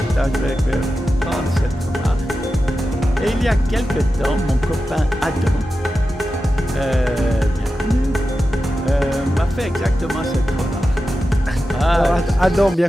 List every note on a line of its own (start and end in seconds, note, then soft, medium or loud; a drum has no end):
0.00 3.96 C4 medium
0.00 3.96 F4 medium
0.10 0.55 F1 loud
0.10 3.96 C3 medium
0.10 3.96 G3 medium
0.10 kick loud
0.10 closed hi-hat medium
0.10 djembe tone medium
0.10 shaker medium
0.24 0.33 C4 medium
0.24 closed hi-hat soft
0.24 shaker soft
0.33 0.47 D#4 medium
0.33 cross-stick loud
0.33 open hi-hat loud
0.33 djembe tone loud
0.33 shaker loud
0.48 0.58 C5 medium
0.48 closed hi-hat soft
0.48 shaker soft
0.59 0.70 C2 medium
0.59 kick loud
0.59 closed hi-hat medium
0.59 shaker medium
0.72 0.81 D#1 loud
0.72 0.83 C4 loud
0.72 cross-stick medium
0.72 closed hi-hat medium
0.72 djembe tone medium
0.72 shaker soft
0.83 0.94 F1 medium
0.83 open hi-hat medium
0.83 djembe slap medium
0.83 shaker medium
0.96 1.07 F4 medium
0.96 closed hi-hat soft
0.96 djembe tone medium
0.96 shaker soft
1.08 kick loud
1.08 closed hi-hat medium
1.08 shaker medium
1.21 1.31 A#3 medium
1.21 cross-stick loud
1.21 closed hi-hat soft
1.21 djembe tone medium
1.21 shaker soft
1.32 open hi-hat loud
1.32 djembe slap loud
1.32 shaker medium
1.46 2.02 F2 loud
1.46 1.55 A#3 medium
1.46 closed hi-hat soft
1.46 shaker soft
1.56 kick loud
1.56 cross-stick medium
1.56 closed hi-hat medium
1.56 djembe tone medium
1.56 shaker medium
1.71 closed hi-hat soft
1.81 open hi-hat medium
1.81 djembe tone medium
1.81 shaker medium
1.94 2.04 A#4 medium
1.94 cross-stick medium
1.94 closed hi-hat soft
1.94 shaker soft
2.05 kick loud
2.05 closed hi-hat medium
2.05 djembe tone medium
2.05 shaker medium
2.19 2.29 C4 medium
2.19 closed hi-hat soft
2.19 shaker soft
2.29 2.42 D#4 medium
2.29 cross-stick loud
2.29 open hi-hat loud
2.29 shaker loud
2.43 2.53 C5 medium
2.43 closed hi-hat soft
2.43 djembe tone medium
2.43 shaker soft
2.54 2.65 C2 medium
2.54 kick loud
2.54 closed hi-hat medium
2.54 shaker medium
2.68 2.76 D#1 loud
2.68 2.78 C4 loud
2.68 cross-stick medium
2.68 closed hi-hat soft
2.68 djembe tone medium
2.68 shaker soft
2.78 2.89 F1 medium
2.78 open hi-hat medium
2.78 djembe slap medium
2.78 shaker loud
2.91 3.02 F4 medium
2.91 closed hi-hat soft
2.91 djembe tone loud
2.91 shaker soft
3.02 kick loud
3.02 closed hi-hat medium
3.02 djembe slap loud
3.02 shaker medium
3.17 3.27 A#3 medium
3.17 cross-stick loud
3.17 closed hi-hat soft
3.17 shaker soft
3.27 3.38 F1 medium
3.27 open hi-hat loud
3.27 djembe slap loud
3.27 djembe tone medium
3.27 shaker loud
3.40 3.85 F1 loud
3.40 3.50 A#3 medium
3.40 kick medium
3.40 closed hi-hat soft
3.40 shaker soft
3.51 kick loud
3.51 cross-stick medium
3.51 closed hi-hat medium
3.51 djembe tone medium
3.51 shaker medium
3.65 closed hi-hat soft
3.76 open hi-hat medium
3.76 djembe slap medium
3.76 djembe tone loud
3.76 shaker medium
3.90 3.98 F1 loud
3.90 3.99 A#4 medium
3.90 cross-stick medium
3.90 closed hi-hat soft
3.90 shaker soft
4.00 4.46 F1 loud
4.00 7.87 F3 medium
4.00 12.74 C4 medium
4.00 7.87 G#4 medium
4.00 7.87 G5 medium
4.00 kick loud
4.00 closed hi-hat medium
4.00 shaker medium
4.14 4.24 F4 medium
4.14 closed hi-hat soft
4.14 djembe tone medium
4.14 shaker soft
4.24 4.37 G#4 medium
4.24 cross-stick loud
4.24 open hi-hat loud
4.24 shaker loud
4.38 4.48 F5 medium
4.38 closed hi-hat soft
4.38 djembe tone medium
4.38 shaker soft
4.48 4.60 C2 medium
4.48 kick loud
4.48 closed hi-hat medium
4.48 shaker medium
4.62 4.71 D#1 loud
4.62 4.73 F4 loud
4.62 cross-stick medium
4.62 closed hi-hat soft
4.62 djembe tone loud
4.62 shaker soft
4.73 4.84 F1 medium
4.73 open hi-hat medium
4.73 djembe slap medium
4.73 shaker loud
4.87 4.97 A#4 medium
4.87 closed hi-hat soft
4.87 shaker soft
4.97 kick loud
4.97 closed hi-hat medium
4.97 djembe tone medium
4.97 shaker medium
5.12 5.22 D#4 medium
5.12 cross-stick loud
5.12 closed hi-hat soft
5.12 shaker soft
5.22 open hi-hat medium
5.22 djembe slap loud
5.22 djembe tone medium
5.22 shaker loud
5.36 5.92 F2 loud
5.36 5.46 D#4 medium
5.36 closed hi-hat soft
5.36 shaker soft
5.46 kick loud
5.46 cross-stick medium
5.46 closed hi-hat medium
5.46 djembe tone loud
5.46 shaker medium
5.61 closed hi-hat soft
5.71 open hi-hat medium
5.71 shaker medium
5.85 5.94 D#5 medium
5.85 cross-stick loud
5.85 closed hi-hat soft
5.85 djembe tone medium
5.85 shaker soft
5.95 kick loud
5.95 closed hi-hat medium
5.95 shaker medium
6.09 6.19 F4 medium
6.09 closed hi-hat soft
6.09 djembe tone medium
6.09 shaker soft
6.20 6.32 G#4 medium
6.20 cross-stick loud
6.20 open hi-hat loud
6.20 shaker loud
6.33 6.43 F5 medium
6.33 closed hi-hat soft
6.33 djembe tone medium
6.33 shaker soft
6.44 6.55 C2 medium
6.44 kick loud
6.44 closed hi-hat medium
6.44 shaker medium
6.58 6.67 D#1 loud
6.58 6.68 F4 loud
6.58 cross-stick medium
6.58 closed hi-hat soft
6.58 shaker soft
6.68 6.80 F1 medium
6.68 open hi-hat medium
6.68 djembe slap medium
6.68 djembe tone medium
6.68 shaker loud
6.82 6.92 A#4 medium
6.82 closed hi-hat soft
6.82 shaker soft
6.92 kick loud
6.92 closed hi-hat medium
6.92 djembe slap loud
6.92 djembe tone medium
6.92 shaker medium
7.06 7.17 D#4 medium
7.06 cross-stick loud
7.06 closed hi-hat soft
7.06 shaker soft
7.16 7.28 G#1 medium
7.16 7.30 C4 loud
7.16 open hi-hat medium
7.16 djembe slap loud
7.16 djembe tone loud
7.16 shaker loud
7.31 7.68 F1 loud
7.31 7.41 F4 medium
7.31 kick medium
7.31 closed hi-hat soft
7.31 shaker soft
7.42 kick loud
7.42 cross-stick medium
7.42 closed hi-hat medium
7.42 shaker medium
7.55 closed hi-hat soft
7.55 djembe tone medium
7.66 7.82 D#1 medium
7.66 open hi-hat medium
7.66 djembe slap medium
7.66 shaker medium
7.79 7.89 F1 medium
7.79 7.89 G#4 medium
7.79 cross-stick medium
7.79 closed hi-hat soft
7.79 djembe tone medium
7.79 shaker soft
7.90 8.36 F1 loud
7.90 11.77 C3 medium
7.90 11.77 G3 medium
7.90 11.77 F4 medium
7.90 kick loud
7.90 closed hi-hat medium
7.90 djembe tone medium
7.90 shaker medium
8.04 8.14 C4 medium
8.04 closed hi-hat soft
8.04 shaker soft
8.15 8.27 D#4 medium
8.15 cross-stick loud
8.15 open hi-hat medium
8.15 djembe tone loud
8.15 shaker loud
8.28 8.38 C5 medium
8.28 closed hi-hat soft
8.28 shaker soft
8.39 8.50 C2 medium
8.39 kick loud
8.39 closed hi-hat medium
8.39 shaker medium
8.53 8.62 D#1 loud
8.53 8.63 C4 loud
8.53 cross-stick medium
8.53 closed hi-hat soft
8.53 djembe tone medium
8.53 shaker soft
8.64 8.75 F1 medium
8.64 open hi-hat medium
8.64 djembe slap medium
8.64 shaker loud
8.77 8.87 F4 medium
8.77 closed hi-hat soft
8.77 djembe tone medium
8.77 shaker soft
8.88 kick loud
8.88 closed hi-hat medium
8.88 shaker soft
9.02 9.12 A#3 medium
9.02 cross-stick loud
9.02 closed hi-hat soft
9.02 djembe tone medium
9.02 shaker soft
9.12 open hi-hat medium
9.12 djembe slap loud
9.12 shaker loud
9.26 9.82 F2 medium
9.26 9.36 A#3 medium
9.26 closed hi-hat soft
9.26 shaker soft
9.37 kick loud
9.37 cross-stick medium
9.37 closed hi-hat medium
9.37 djembe tone medium
9.37 shaker soft
9.51 closed hi-hat soft
9.60 open hi-hat medium
9.60 djembe tone medium
9.60 shaker loud
9.75 9.84 A#4 medium
9.75 cross-stick medium
9.75 closed hi-hat soft
9.75 shaker soft
9.85 kick loud
9.85 closed hi-hat medium
9.85 djembe tone medium
9.85 shaker soft
9.99 10.09 C4 medium
9.99 closed hi-hat soft
9.99 shaker soft
10.10 10.22 D#4 medium
10.10 cross-stick loud
10.10 open hi-hat medium
10.10 shaker loud
10.23 10.33 C5 medium
10.23 closed hi-hat soft
10.23 djembe tone medium
10.23 shaker soft
10.34 10.45 C2 medium
10.34 kick loud
10.34 closed hi-hat medium
10.34 shaker medium
10.48 10.57 D#1 loud
10.48 10.58 C4 loud
10.48 cross-stick medium
10.48 closed hi-hat soft
10.48 djembe tone medium
10.48 shaker soft
10.59 10.70 F1 medium
10.59 open hi-hat medium
10.59 djembe slap medium
10.59 shaker medium
10.72 10.83 F4 medium
10.72 closed hi-hat soft
10.72 djembe tone medium
10.72 shaker soft
10.83 kick loud
10.83 closed hi-hat medium
10.83 djembe slap medium
10.83 shaker soft
10.97 11.07 A#3 medium
10.97 cross-stick medium
10.97 closed hi-hat soft
10.97 shaker soft
11.07 11.18 F1 medium
11.07 open hi-hat medium
11.07 djembe slap medium
11.07 djembe tone medium
11.07 shaker loud
11.21 11.66 F1 loud
11.21 11.31 A#3 medium
11.21 kick medium
11.21 closed hi-hat soft
11.21 shaker soft
11.32 kick loud
11.32 cross-stick medium
11.32 closed hi-hat medium
11.32 djembe tone medium
11.32 shaker soft
11.46 closed hi-hat soft
11.56 open hi-hat medium
11.56 djembe slap medium
11.56 djembe tone medium
11.56 shaker medium
11.70 11.79 F1 loud
11.70 11.80 A#4 medium
11.70 cross-stick medium
11.70 closed hi-hat soft
11.70 shaker soft
11.81 12.26 F1 loud
11.81 12.74 F3 medium
11.81 12.74 G#4 medium
11.81 12.74 G5 medium
11.81 kick loud
11.81 closed hi-hat medium
11.81 shaker medium
11.94 12.04 F4 medium
11.94 closed hi-hat soft
11.94 djembe tone medium
11.94 shaker soft
12.05 12.17 G#4 medium
12.05 cross-stick medium
12.05 open hi-hat loud
12.05 shaker medium
12.19 12.28 F5 medium
12.19 closed hi-hat soft
12.19 djembe tone medium
12.19 shaker soft
12.29 12.41 C2 medium
12.29 kick loud
12.29 closed hi-hat medium
12.29 shaker medium
12.43 12.52 D#1 loud
12.43 12.53 F4 loud
12.43 cross-stick medium
12.43 closed hi-hat soft
12.43 djembe tone medium
12.43 shaker soft
12.54 12.65 F1 medium
12.54 open hi-hat medium
12.54 djembe slap medium
12.54 shaker medium
12.67 12.74 A#4 medium
12.67 closed hi-hat soft
12.67 shaker soft